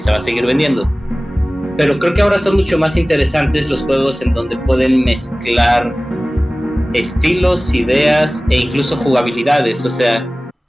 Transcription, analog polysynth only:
X:1
M:4/4
L:1/16
Q:1/4=114
K:Ebdor
V:1 name="Analog polysynth"
[DGB]4 z6 [DGB]3 z3 | [EGB]4 z6 [EGB]3 z3 | [DBc]4 z6 [DBc]3 z [EGB]2- | [EGB]4 z6 [EGB]3 z3 |
[CFB]4 z6 [CFA]3 z3 |]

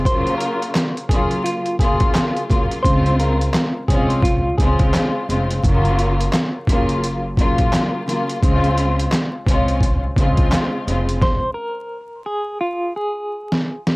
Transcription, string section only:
X:1
M:4/4
L:1/8
Q:"Swing 16ths" 1/4=86
K:Db
V:1 name="String section"
[D,G,B,F]2 z [D,G,B,F] z [D,G,B,F]2 [D,G,B,F] | [D,A,CF]2 z [A,CDF] z [D,A,CF]2 [D,A,CF] | [D,G,B,F]2 z [D,G,B,F] z [D,G,B,F]2 [D,G,B,F] | [D,A,CF]2 z [A,CDF] z [D,A,CF]2 [D,A,CF] |
z8 |]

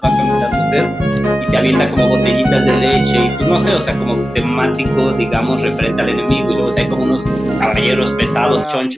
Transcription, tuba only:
X:1
M:2/4
L:1/8
Q:1/4=125
K:Db
V:1 name="Tuba" clef=bass
D,,2 A,,,2 | D,,2 A,,,2 | D,,2 D,,2 | D,,2 D,,2 |
D,,2 A,,,2 | D,,2 A,,,2 | C,,2 C,,2 | C,,2 C,,2 |
D,,2 A,,,2 |]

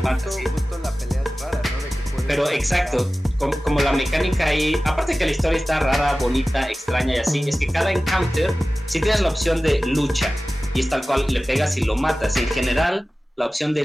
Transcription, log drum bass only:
X:1
M:4/4
L:1/16
Q:"Swing 16ths" 1/4=112
K:F#m
V:1 name="Log drum bass" clef=bass
A,,,3 A,,,3 G,,,2 G,,,3 A,,, A,,,2 F,,, F,,, | z3 F,,,3 F,,2 F,,, A,,,2 F,,, F,,,2 F,,, A,,, | =G,,,3 G,,,3 F,,,2 F,,,3 G,,, G,,,2 F,,, F,,, | z3 D,,3 D,2 D,, E,,2 D,, D,,2 D,, E,, |
A,,,3 A,,,3 G,,,2 G,,,3 A,,, A,,,2 F,,, F,,, | z3 F,,,3 F,,2 F,,, A,,,2 F,,, F,,,2 F,,, A,,, |]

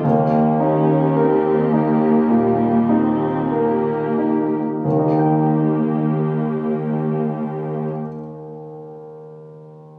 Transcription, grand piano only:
X:1
M:4/4
L:1/8
Q:1/4=47
K:Eb
V:1 name="Grand piano"
E,, E B E B,, E B E | [E,,E,EGBg]8 |]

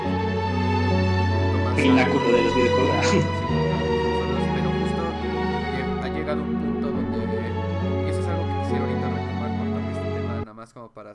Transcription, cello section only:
X:1
M:4/4
L:1/8
Q:1/4=69
K:F#dor
V:1 name="Cello section"
A G F E D C D E | F4 ^A G F2 | A2 G F B A G2 |]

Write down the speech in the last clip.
O sea, el, el punto más... Pináculo alto, de los videojuegos. Sí, no, claro, o sea, solo, pero justo ha llegado un punto donde, y eso es algo que quisiera ahorita retomar cortando este tema, nada más como para